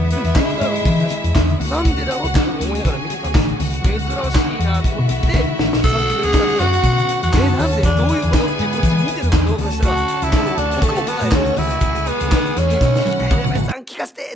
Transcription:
Already playing: E2 D3 E3 G#3 B3 E4 E5
0.10 B3, closed hi-hat
0.24 E2, closed hi-hat
0.35 G#3, kick, snare, clap, high conga
0.50 closed hi-hat
0.60 G#2, closed hi-hat
0.75 closed hi-hat
0.85 E3, kick, closed hi-hat, muted conga
1.00 closed hi-hat
1.10 closed hi-hat, muted conga
1.24 E2, closed hi-hat
1.35 E2, kick, snare, clap, high conga
1.49 closed hi-hat, high conga
1.60 D2 F#3 A3 C#4 F#4 F#5, open hi-hat, high conga
1.75 closed hi-hat
1.85 kick, closed hi-hat, muted conga
2.11 closed hi-hat
2.24 C#2, closed hi-hat
2.34 kick, snare, clap, high conga
2.60 D2 G#4 G#5, snare, closed hi-hat
2.75 closed hi-hat
2.85 D3, kick, closed hi-hat, muted conga
3.10 closed hi-hat, muted conga
3.24 D2, closed hi-hat
3.35 A1, kick, snare, clap, high conga
3.48 closed hi-hat, high conga
3.60 C#2 E3 G#3 B3 F#4 F#5, open hi-hat, high conga
3.74 closed hi-hat
3.84 C#2, kick, closed hi-hat, muted conga
3.99 closed hi-hat
4.10 closed hi-hat
4.23 C#2, closed hi-hat
4.34 kick, snare, clap, high conga
4.59 E2, closed hi-hat
4.74 closed hi-hat
4.84 E4 E5, kick, closed hi-hat, muted conga
4.98 B2
5.09 B1, closed hi-hat, muted conga
5.23 B1, kick, closed hi-hat
5.34 C#2, kick, snare, high conga
5.49 high conga
5.59 A1, snare, high conga
5.73 A#1, snare
5.83 B1 D3 C#4 F#4 A4 F#5, kick, crash, muted conga, shaker
5.98 shaker
6.10 closed hi-hat, muted conga, shaker
6.23 D2 G#4, closed hi-hat, shaker
6.34 kick, snare, clap, high conga, shaker
6.48 shaker
6.59 F#2 F#4, snare, closed hi-hat
6.73 closed hi-hat, shaker
6.84 B2, kick, closed hi-hat, muted conga, shaker
6.98 closed hi-hat, shaker
7.09 closed hi-hat, muted conga, shaker
7.22 E2 F#4, closed hi-hat, shaker
7.32 F#2 A4 A5, kick, snare, clap, high conga, shaker
7.48 closed hi-hat, high conga, shaker
7.59 D#2 C#4, open hi-hat, high conga
7.72 closed hi-hat, shaker
7.83 E2 E3 G#3 D4 E4 G#4 G#5, kick, closed hi-hat, muted conga, shaker
7.97 closed hi-hat, shaker
8.09 D4, closed hi-hat, muted conga, shaker
8.22 E2, closed hi-hat, shaker
8.33 B3, kick, snare, clap, high conga, shaker
8.47 shaker
8.59 G#2, closed hi-hat
8.73 closed hi-hat, shaker
8.83 E3, kick, closed hi-hat, muted conga, shaker
8.98 shaker
9.08 closed hi-hat, muted conga, shaker
9.22 E2, closed hi-hat, shaker
9.33 E2, kick, snare, clap, high conga, shaker
9.46 closed hi-hat, high conga, shaker
9.58 D2 F#3 A3 C#4 F#4 A4 A5, open hi-hat, high conga
9.72 closed hi-hat, shaker
9.83 F#4, kick, closed hi-hat, muted conga, shaker
9.97 closed hi-hat, shaker
10.08 closed hi-hat, shaker
10.22 C#2 E4, closed hi-hat, shaker
10.32 kick, snare, clap, high conga, shaker
10.46 closed hi-hat, shaker
10.57 D2 D4, closed hi-hat
10.71 closed hi-hat, shaker
10.82 D3 A3, kick, closed hi-hat, muted conga, shaker
10.96 closed hi-hat, shaker
11.07 B3, closed hi-hat, muted conga, shaker
11.21 A2, closed hi-hat, shaker
11.30 D2, kick, snare, clap, high conga, shaker
11.35 C#4
11.45 closed hi-hat, high conga, shaker
11.56 C#2 E3 G#3 B3 E4 G#4 G#5, open hi-hat, high conga
11.69 closed hi-hat, shaker
11.81 C#2, kick, closed hi-hat, muted conga, shaker
11.95 closed hi-hat, shaker
12.06 B3, closed hi-hat, shaker
12.20 C#2, closed hi-hat, shaker
12.31 kick, snare, clap, high conga, shaker
12.45 closed hi-hat, shaker
12.57 E2 C#4, snare, closed hi-hat, shaker
12.70 closed hi-hat, shaker
12.81 B2 D3 C#4 E4 F#4 F#5, kick, snare, muted conga, shaker
12.95 snare, shaker
13.06 high tom, muted conga, shaker
13.20 B1, high tom, shaker
13.31 kick, mid tom, high conga, shaker
13.44 B1, mid tom, high conga, shaker
13.55 A1, floor tom, high conga, shaker

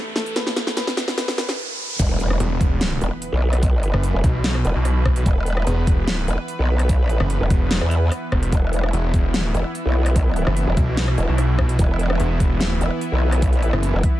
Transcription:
Already playing: E2 E3 A3, riser
0.16 A4, snare
0.26 closed hi-hat
0.36 B4, snare, closed hi-hat
0.47 snare
0.56 snare, closed hi-hat
0.67 snare
0.77 B4, snare, closed hi-hat
0.87 snare
0.97 snare, closed hi-hat
1.08 snare
1.18 B4, snare, closed hi-hat
1.28 snare
1.38 B4, snare, closed hi-hat
1.49 snare
1.99 E1 E3 B3 B4, kick, closed hi-hat, crash, impact
2.20 closed hi-hat
2.30 cross-stick
2.40 E1, closed hi-hat
2.61 kick, closed hi-hat
2.81 snare, closed hi-hat
3.01 E1, closed hi-hat
3.22 closed hi-hat
3.32 B1
3.53 cross-stick, closed hi-hat
3.63 kick, closed hi-hat
3.83 closed hi-hat
3.94 F#1, cross-stick
4.03 closed hi-hat
4.14 E1
4.24 B1, kick, closed hi-hat
4.44 snare, closed hi-hat
4.55 cross-stick
4.65 E1, closed hi-hat
4.75 B1
4.85 cross-stick, closed hi-hat
5.05 B1, kick, cross-stick
5.16 closed hi-hat
5.26 E1, kick, closed hi-hat
5.46 closed hi-hat
5.57 cross-stick
5.67 E1, closed hi-hat
5.87 kick, closed hi-hat
6.08 snare, closed hi-hat
6.28 E1, closed hi-hat
6.48 closed hi-hat
6.59 B1
6.79 cross-stick, closed hi-hat
6.89 kick, closed hi-hat
7.01 A#1
7.10 closed hi-hat
7.20 F#1, cross-stick
7.30 closed hi-hat
7.41 E1
7.50 E1, kick, closed hi-hat
7.71 snare, closed hi-hat
7.81 E2, cross-stick
7.91 closed hi-hat
8.12 cross-stick, closed hi-hat
8.32 E1, kick, cross-stick
8.43 closed hi-hat
8.52 E1 E4, kick, closed hi-hat
8.73 closed hi-hat
8.83 cross-stick
8.93 E1, closed hi-hat
9.14 kick, closed hi-hat
9.34 D#1, snare, closed hi-hat
9.55 E1, closed hi-hat
9.75 closed hi-hat
9.86 B1
10.06 cross-stick, closed hi-hat
10.16 kick, closed hi-hat
10.36 closed hi-hat
10.47 F#1, cross-stick
10.57 closed hi-hat
10.67 E1
10.77 B1, kick, closed hi-hat
10.97 snare, closed hi-hat
11.08 cross-stick
11.18 E1, closed hi-hat
11.28 B1
11.38 cross-stick, closed hi-hat
11.59 B1, kick, cross-stick
11.69 closed hi-hat
11.79 E1, kick, closed hi-hat
11.99 closed hi-hat
12.10 cross-stick
12.20 E1, closed hi-hat
12.40 kick, closed hi-hat
12.61 D#1, snare, closed hi-hat
12.81 E1, closed hi-hat
13.01 closed hi-hat
13.12 B1
13.32 cross-stick, closed hi-hat
13.42 kick, closed hi-hat
13.53 A#1, closed hi-hat
13.63 closed hi-hat
13.73 F#1, cross-stick
13.83 closed hi-hat
13.94 E1
14.03 kick, closed hi-hat

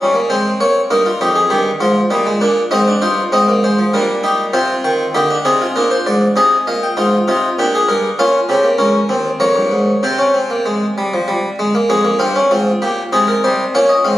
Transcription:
Already playing: C#5
0.00 G3 C#4
0.14 A#3
0.30 G#3 C4 C5
0.60 A#3 C#5
0.90 G2 A#3 D#4 A#4
1.06 F4
1.21 F2 D#4 G4
1.35 G#4
1.50 G2 D#3 G4
1.80 G#2 F3 F4
2.10 A#2 G3 D#4
2.26 G#3
2.41 A#2 A#3 D4
2.71 G#2 C4 D#4 D#5
2.88 D4
3.02 G2 D#4 F4 C5
3.32 G#2 C4 D#4 D#5
3.48 A#3
3.64 G#3 C5
3.79 F3
3.94 A#2 G3 D4 A#4
4.24 D#4 G4
4.53 C3 C4 F4 C5
4.84 D#3 G5
5.15 D3 A#3 D#4 G4
5.30 D4
5.45 C3 C4 D#4 G#4
5.62 F4
5.76 A#2 D4 A#4
5.91 C5
6.06 G#2 D5
6.36 C3 D#4 G#4 D#5
6.67 A#2 D#5 F5
6.83 G5
6.97 G#2 D#4 F4
7.28 C3 D#4 F4
7.59 A#2 D4 G4
7.75 G#4
7.89 G2 A#4
8.19 A#2 C#4 F4 F5
8.49 C#3 C4 G4
8.64 A#3
8.78 C#2 C#4 A#4
9.09 D#2 C4
9.40 F2 A#3 C#5 A#5
9.56 G2
9.71 G#2
10.03 C3 C4 C5 G5
10.19 C#4
10.34 C4
10.50 A#3
10.66 G#3
10.98 G3
11.14 F3
11.28 G3
11.59 G#3
11.75 A#3
11.90 F2 G#3 G#4
12.04 A#3
12.19 G2 C4 F5
12.36 C#4
12.51 G#2 C4 F4
12.82 A#2 A#3 G4
13.13 C3 G#3 D#4 G#4
13.28 A#4
13.44 C3 G3 C5
13.75 A#2 A#3 C#4 C#5
13.89 D#5
14.05 G#2 C4 F5

